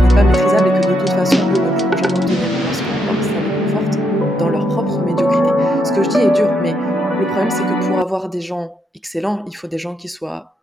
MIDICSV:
0, 0, Header, 1, 7, 480
1, 0, Start_track
1, 0, Tempo, 483871
1, 337, Time_signature, 4, 2, 24, 8
1, 7957, End_track
2, 0, Start_track
2, 0, Title_t, "Harp"
2, 0, Program_c, 0, 46
2, 0, Note_on_c, 0, 74, 106
2, 249, Note_off_c, 0, 74, 0
2, 332, Note_on_c, 0, 73, 99
2, 2229, Note_off_c, 0, 73, 0
2, 2261, Note_on_c, 0, 74, 96
2, 4093, Note_off_c, 0, 74, 0
2, 4175, Note_on_c, 0, 71, 107
2, 5135, Note_on_c, 0, 73, 89
2, 6097, Note_on_c, 0, 74, 102
2, 6157, Note_off_c, 0, 73, 0
2, 6207, Note_off_c, 0, 71, 0
2, 7929, Note_off_c, 0, 74, 0
2, 7957, End_track
3, 0, Start_track
3, 0, Title_t, "Synth keys"
3, 0, Program_c, 1, 88
3, 0, Note_on_c, 1, 59, 95
3, 0, Note_on_c, 1, 74, 87
3, 98, Note_on_c, 1, 71, 83
3, 337, Note_off_c, 1, 59, 0
3, 337, Note_off_c, 1, 71, 0
3, 341, Note_off_c, 1, 74, 0
3, 345, Note_on_c, 1, 78, 83
3, 576, Note_on_c, 1, 54, 86
3, 813, Note_on_c, 1, 66, 78
3, 1049, Note_off_c, 1, 78, 0
3, 1060, Note_on_c, 1, 78, 87
3, 1287, Note_off_c, 1, 54, 0
3, 1299, Note_on_c, 1, 54, 93
3, 1527, Note_off_c, 1, 66, 0
3, 1539, Note_on_c, 1, 66, 84
3, 1759, Note_off_c, 1, 78, 0
3, 1771, Note_on_c, 1, 78, 73
3, 2005, Note_off_c, 1, 54, 0
3, 2017, Note_on_c, 1, 54, 98
3, 2254, Note_off_c, 1, 78, 0
3, 2257, Note_off_c, 1, 54, 0
3, 2258, Note_off_c, 1, 66, 0
3, 2258, Note_on_c, 1, 57, 81
3, 2504, Note_on_c, 1, 69, 74
3, 2736, Note_on_c, 1, 74, 80
3, 2966, Note_off_c, 1, 57, 0
3, 2978, Note_on_c, 1, 57, 85
3, 3205, Note_off_c, 1, 69, 0
3, 3217, Note_on_c, 1, 69, 79
3, 3453, Note_off_c, 1, 74, 0
3, 3465, Note_on_c, 1, 74, 86
3, 3690, Note_off_c, 1, 57, 0
3, 3702, Note_on_c, 1, 57, 74
3, 3930, Note_off_c, 1, 69, 0
3, 3942, Note_on_c, 1, 69, 74
3, 4174, Note_on_c, 1, 73, 77
3, 4180, Note_off_c, 1, 57, 0
3, 4180, Note_off_c, 1, 69, 0
3, 4181, Note_off_c, 1, 74, 0
3, 4415, Note_on_c, 1, 59, 81
3, 4652, Note_on_c, 1, 71, 77
3, 4885, Note_off_c, 1, 73, 0
3, 4897, Note_on_c, 1, 73, 76
3, 5126, Note_off_c, 1, 59, 0
3, 5138, Note_on_c, 1, 59, 84
3, 5367, Note_off_c, 1, 71, 0
3, 5379, Note_on_c, 1, 71, 82
3, 5610, Note_off_c, 1, 73, 0
3, 5622, Note_on_c, 1, 73, 77
3, 5842, Note_off_c, 1, 59, 0
3, 5854, Note_on_c, 1, 59, 80
3, 6087, Note_off_c, 1, 59, 0
3, 6098, Note_off_c, 1, 71, 0
3, 6098, Note_on_c, 1, 59, 85
3, 6100, Note_off_c, 1, 73, 0
3, 6333, Note_on_c, 1, 71, 78
3, 6583, Note_on_c, 1, 74, 78
3, 6803, Note_off_c, 1, 59, 0
3, 6815, Note_on_c, 1, 59, 82
3, 7039, Note_off_c, 1, 71, 0
3, 7051, Note_on_c, 1, 71, 78
3, 7291, Note_off_c, 1, 74, 0
3, 7303, Note_on_c, 1, 74, 82
3, 7525, Note_off_c, 1, 59, 0
3, 7537, Note_on_c, 1, 59, 91
3, 7766, Note_off_c, 1, 71, 0
3, 7778, Note_on_c, 1, 71, 79
3, 7957, Note_off_c, 1, 59, 0
3, 7957, Note_off_c, 1, 71, 0
3, 7957, Note_off_c, 1, 74, 0
3, 7957, End_track
4, 0, Start_track
4, 0, Title_t, "Ambient pad"
4, 0, Program_c, 2, 92
4, 0, Note_on_c, 2, 50, 89
4, 0, Note_on_c, 2, 54, 77
4, 0, Note_on_c, 2, 59, 80
4, 0, Note_on_c, 2, 66, 94
4, 298, Note_off_c, 2, 59, 0
4, 317, Note_off_c, 2, 50, 0
4, 317, Note_off_c, 2, 66, 0
4, 339, Note_on_c, 2, 58, 79
4, 340, Note_on_c, 2, 64, 92
4, 342, Note_on_c, 2, 49, 85
4, 2218, Note_off_c, 2, 54, 0
4, 2239, Note_off_c, 2, 58, 0
4, 2240, Note_off_c, 2, 49, 0
4, 2240, Note_off_c, 2, 64, 0
4, 2256, Note_on_c, 2, 50, 82
4, 2257, Note_on_c, 2, 57, 72
4, 2258, Note_on_c, 2, 67, 88
4, 2259, Note_on_c, 2, 55, 76
4, 4158, Note_off_c, 2, 50, 0
4, 4158, Note_off_c, 2, 57, 0
4, 4159, Note_off_c, 2, 55, 0
4, 4159, Note_off_c, 2, 67, 0
4, 4177, Note_on_c, 2, 61, 76
4, 4178, Note_on_c, 2, 52, 82
4, 4178, Note_on_c, 2, 59, 76
4, 4178, Note_on_c, 2, 69, 90
4, 6078, Note_off_c, 2, 52, 0
4, 6078, Note_off_c, 2, 61, 0
4, 6079, Note_off_c, 2, 69, 0
4, 6096, Note_on_c, 2, 62, 72
4, 6096, Note_on_c, 2, 71, 89
4, 6097, Note_on_c, 2, 54, 83
4, 7957, Note_off_c, 2, 54, 0
4, 7957, Note_off_c, 2, 59, 0
4, 7957, Note_off_c, 2, 62, 0
4, 7957, Note_off_c, 2, 71, 0
4, 7957, End_track
5, 0, Start_track
5, 0, Title_t, "808-style bass"
5, 0, Program_c, 3, 38
5, 0, Note_on_c, 3, 35, 105
5, 320, Note_off_c, 3, 35, 0
5, 7957, End_track
6, 0, Start_track
6, 0, Title_t, "Downlifter"
6, 0, Program_c, 4, 103
6, 2258, Note_on_c, 4, 60, 78
6, 6098, Note_off_c, 4, 60, 0
6, 7957, End_track
7, 0, Start_track
7, 0, Title_t, "Drums"
7, 100, Note_on_c, 9, 42, 73
7, 199, Note_off_c, 9, 42, 0
7, 340, Note_on_c, 9, 42, 81
7, 439, Note_off_c, 9, 42, 0
7, 579, Note_on_c, 9, 42, 63
7, 678, Note_off_c, 9, 42, 0
7, 821, Note_on_c, 9, 42, 85
7, 920, Note_off_c, 9, 42, 0
7, 1061, Note_on_c, 9, 42, 82
7, 1160, Note_off_c, 9, 42, 0
7, 1299, Note_on_c, 9, 42, 83
7, 1311, Note_on_c, 9, 38, 124
7, 1398, Note_off_c, 9, 42, 0
7, 1410, Note_off_c, 9, 38, 0
7, 1540, Note_on_c, 9, 42, 74
7, 1639, Note_off_c, 9, 42, 0
7, 1779, Note_on_c, 9, 42, 76
7, 1879, Note_off_c, 9, 42, 0
7, 1909, Note_on_c, 9, 37, 99
7, 2009, Note_off_c, 9, 37, 0
7, 2019, Note_on_c, 9, 42, 76
7, 2029, Note_on_c, 9, 37, 103
7, 2078, Note_off_c, 9, 42, 0
7, 2078, Note_on_c, 9, 42, 66
7, 2129, Note_off_c, 9, 37, 0
7, 2139, Note_off_c, 9, 42, 0
7, 2139, Note_on_c, 9, 42, 55
7, 2201, Note_off_c, 9, 42, 0
7, 2201, Note_on_c, 9, 42, 44
7, 2300, Note_off_c, 9, 42, 0
7, 7957, End_track
0, 0, End_of_file